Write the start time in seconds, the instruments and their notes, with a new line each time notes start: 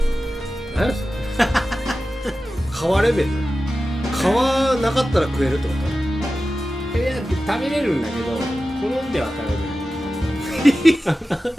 Already playing: upright bass G#1, tonewheel organ C3 G#3 A#3 D#4, steel-string acoustic guitar G#3 D#4 A#4, lead electric guitar A#4
0.03 steel-string acoustic guitar C4, closed hi-hat
0.39 upright bass F#1, steel-string acoustic guitar A#4, lead electric guitar A#4, closed hi-hat
0.76 upright bass G#1, steel-string acoustic guitar G#3, lead electric guitar C5, kick, closed hi-hat
1.12 steel-string acoustic guitar D#4, closed hi-hat
1.48 steel-string acoustic guitar C4, kick, snare, closed hi-hat
1.84 steel-string acoustic guitar A#4, snare, closed hi-hat
2.21 steel-string acoustic guitar C4, closed hi-hat
2.57 upright bass C2, steel-string acoustic guitar G#4, kick, closed hi-hat
2.75 steel-string acoustic guitar A#4
2.93 upright bass C#2, steel-string acoustic guitar C#3, tonewheel organ D#4 F4 G#4 D#5, lead electric guitar D#4, kick, crash
3.11 steel-string acoustic guitar G#3
3.29 steel-string acoustic guitar D#4, ride
3.48 steel-string acoustic guitar G#3, lead electric guitar C#4
3.66 lead electric guitar A#3, steel-string acoustic guitar D#4, ride
3.85 steel-string acoustic guitar G#3
4.03 lead electric guitar C4, snare, ride
4.22 steel-string acoustic guitar G#3
4.39 steel-string acoustic guitar D#4, ride
4.58 steel-string acoustic guitar G#3
4.76 upright bass C2, lead electric guitar C#4, steel-string acoustic guitar D#4, ride
4.94 steel-string acoustic guitar G#3
5.12 upright bass C#2, steel-string acoustic guitar C#3, kick, ride
5.31 steel-string acoustic guitar G#3
5.49 steel-string acoustic guitar D#4, ride
5.67 steel-string acoustic guitar G#3
5.85 steel-string acoustic guitar D#4, lead electric guitar D#4, kick, snare, ride
6.04 steel-string acoustic guitar G#3
6.21 steel-string acoustic guitar C#3, lead electric guitar F4, snare, ride
6.40 steel-string acoustic guitar G#3
6.58 steel-string acoustic guitar D#4, ride
6.76 steel-string acoustic guitar G#3
6.94 upright bass C#2, steel-string acoustic guitar D#4, kick, ride
7.12 steel-string acoustic guitar G#3
7.30 upright bass D#2, steel-string acoustic guitar D#3, tonewheel organ A#3 G4 A#4 G5, lead electric guitar D#4, kick, ride
7.48 steel-string acoustic guitar G3
7.67 steel-string acoustic guitar A#3, ride
7.85 steel-string acoustic guitar G3
8.04 lead electric guitar A#3, steel-string acoustic guitar A#3, ride
8.22 steel-string acoustic guitar G3
8.39 lead electric guitar C4, snare, ride
8.58 steel-string acoustic guitar G3
8.76 steel-string acoustic guitar A#3, ride
8.94 steel-string acoustic guitar G3
9.12 upright bass D2, steel-string acoustic guitar A#3, lead electric guitar D4, ride
9.30 steel-string acoustic guitar G3
9.48 upright bass D#2, steel-string acoustic guitar D#3, kick, ride
9.67 steel-string acoustic guitar G3
9.85 steel-string acoustic guitar A#3, ride
10.03 steel-string acoustic guitar G3
10.21 steel-string acoustic guitar A#3, lead electric guitar D#4, kick, snare, ride
10.39 steel-string acoustic guitar G3
10.57 steel-string acoustic guitar D#3, lead electric guitar F4, snare, ride
10.76 steel-string acoustic guitar G3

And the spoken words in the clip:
何やそれ？皮レベル？皮なかったら食えるってこと？いやで食べれるんだけど好んでは食べない